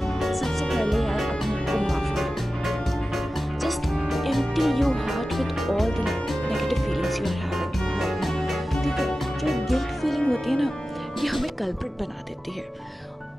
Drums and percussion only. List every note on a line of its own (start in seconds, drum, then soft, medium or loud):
0.21 closed hi-hat medium
0.43 cross-stick loud
0.43 closed hi-hat medium
0.70 closed hi-hat medium
0.92 kick loud
0.92 closed hi-hat medium
1.19 closed hi-hat medium
1.41 cross-stick loud
1.41 closed hi-hat medium
1.67 closed hi-hat medium
1.89 kick loud
1.89 closed hi-hat medium
2.16 closed hi-hat medium
2.37 cross-stick loud
2.37 closed hi-hat medium
2.64 closed hi-hat medium
2.86 kick loud
2.86 closed hi-hat medium
3.13 closed hi-hat medium
3.36 cross-stick loud
3.36 closed hi-hat medium
3.62 open hi-hat soft
3.84 kick loud
3.84 closed hi-hat medium
4.11 closed hi-hat medium
4.32 cross-stick loud
4.32 closed hi-hat medium
4.60 closed hi-hat medium
4.82 kick loud
4.82 closed hi-hat medium
5.08 closed hi-hat medium
5.31 cross-stick loud
5.31 closed hi-hat medium
5.57 closed hi-hat medium
5.79 kick loud
5.79 closed hi-hat medium
6.07 closed hi-hat medium
6.28 cross-stick loud
6.28 closed hi-hat medium
6.55 closed hi-hat medium
6.76 kick loud
6.76 closed hi-hat medium
7.03 closed hi-hat medium
7.25 cross-stick medium
7.25 closed hi-hat medium
7.52 closed hi-hat medium
7.74 kick loud
7.74 closed hi-hat medium
8.01 closed hi-hat medium
8.22 cross-stick loud
8.22 closed hi-hat medium
8.49 closed hi-hat loud
8.71 kick loud
8.71 closed hi-hat medium
8.98 closed hi-hat medium
9.21 cross-stick loud
9.21 closed hi-hat medium
9.47 closed hi-hat medium
9.69 kick loud
9.69 crash medium
11.16 snare medium
11.32 snare medium